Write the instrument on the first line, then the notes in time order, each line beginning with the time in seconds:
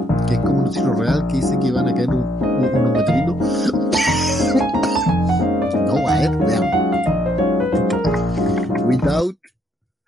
grand piano
0.09 A#1 A#2
0.43 F#3 G#3 C#4 D#4 F4
0.76 F#3 G#3 C#4 D#4 F4
1.08 A#1
1.42 F#3 G#3 C#4 D#4 F4
1.75 F#3 G#3 C#4 D#4 F4
2.08 A#1
2.41 G#3 A#3 C4 C#4 D#4 D#5
2.63 C5
2.73 G#3 A#3 C4 C#4 D#4 C#5
2.95 D#5
3.08 F1 F5
3.40 G#3 A#3 C4 C#4 D#4
3.73 G#3 A#3 C4 C#4 D#4
3.94 A5
4.07 F1 F2 A#5
4.29 C#5
4.39 G#3 A#3 C4 C#4 D#4 F5
4.61 G#5
4.73 G#3 A#3 C4 C#4 D#4 A#5
4.95 A5
5.06 F1 F2 G#5
5.29 F#5
5.39 G#3 A#3 C4 C#4 D#4 F5
5.62 D5
5.73 G#3 A#3 C4 C#4 D#4 D#5
5.96 F5
6.07 D#2 D#3 F#5
6.27 A#4
6.39 F#3 G#3 C#4 D#4 F4 C#5
6.62 F5
6.72 F#3 G#3 C#4 D#4 F4 F#5
6.92 F5
7.06 A#1 D#5
7.26 C5
7.38 F#3 G#3 C#4 D#4 F4 C#5
7.60 B4
7.72 F#3 G#3 C#4 D#4 F4 C5
7.93 A#4
8.05 A#1 A#2 G#4
8.37 F#3 G#3 C#4 D#4 F4
8.69 F#3 G#3 C#4 D#4 F4
9.02 A#1